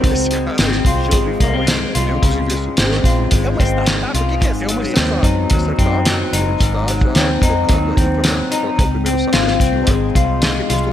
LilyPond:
<<
  \new Staff \with { instrumentName = "Clean electric guitar" } { \time 4/4 \key des \major \tempo 4 = 110 r8 aes8 c'8 f'8 aes8 bes16 c'16 aes8 f'8 | des8 aes8 c'8 f'8 aes8 c'8 aes8 f'8 | aes,8 ges8 c'8 ees'8 ges8 c'8 ges8 ees'8 | aes,8 ges8 c'8 ees'8 ges8 c'8 ges8 ees'8 |
r8 c'8 f'8 c'8 aes8 f'8 aes8 f'8 | }
  \new Staff \with { instrumentName = "Fingered electric bass" } { \clef bass \time 4/4 \key des \major des,4 aes,,8 c,8 aes,,8 c,4 c,8 | des,4 aes,,8 bes,,8 aes,,8 aes,,4 c,8 | aes,,4 ees,8 ges,8 ees,8 ges,4 ges,,8 | aes,,4 ees,8 f,8 ees,8 ees,4 r8 |
des,4 aes,,8 c,8 aes,,8 c,4 c,8 | }
  \new DrumStaff \with { instrumentName = "Drums" } \drummode { \time 4/4 <hh bd>8 hh8 <hh sn>16 sn16 <hh bd>8 <hh bd>8 <hh bd>8 <hh sn>8 hh8 | <hh bd>8 hh8 <hh sn>16 sn16 <hh bd>8 <hh bd>8 <hh bd>8 <hh sn>8 hh8 | <hh bd>8 hh8 <hh sn>8 <hh bd>8 <hh bd>8 <hh bd>8 <hh sn>8 hh8 | <hh bd>8 hh16 bd16 <hh sn>8 <hh bd>8 <hh bd>8 <hh bd>8 <hh sn>8 hh8 |
<hh bd>8 hh8 <hh sn>16 sn16 <hh bd>8 <hh bd>8 <hh bd>8 <hh sn>8 hh8 | }
>>